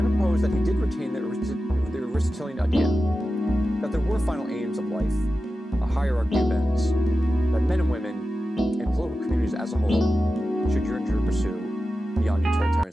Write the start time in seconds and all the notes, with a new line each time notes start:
Already playing: C#2 G#3 B3 D#4 E4 F#4
0.52 B1, muted conga, low conga
1.42 C#2, muted conga, high conga
1.70 C#2
1.86 D#2, muted conga
2.14 D#2, high conga
2.32 muted conga, low conga
2.59 D2
2.73 D#2 G#3 A#3 C#4 D#4, muted conga, low conga
2.78 F4
2.84 F#4
3.20 high conga
3.47 B1, high conga
3.65 A#1, muted conga
3.93 A#1
4.11 muted conga, low conga
4.37 high conga
4.54 muted conga
5.00 G#1, high conga
5.44 muted conga
5.72 A#1, high conga
5.90 C2, low conga
6.32 C#2 G#3 B3 D#4 E4, muted conga, low conga
6.36 F#4
6.78 muted conga, high conga
7.06 high conga
7.23 muted conga
7.69 muted conga, low conga
8.57 B1 G#3 B3 D#4 E4 F#4, muted conga, high conga
8.86 B1
9.04 C#2
9.29 C#2, high conga
9.47 muted conga, low conga
9.75 D2
9.89 D#2 G#3 A#3 C#4 D#4, low conga
9.94 E4
10.01 F#4
10.36 high conga
10.63 C#2, high conga
10.82 A#1
11.09 A#1
11.27 low conga
12.16 D#2, high conga
12.45 G#4
12.60 A#4, muted conga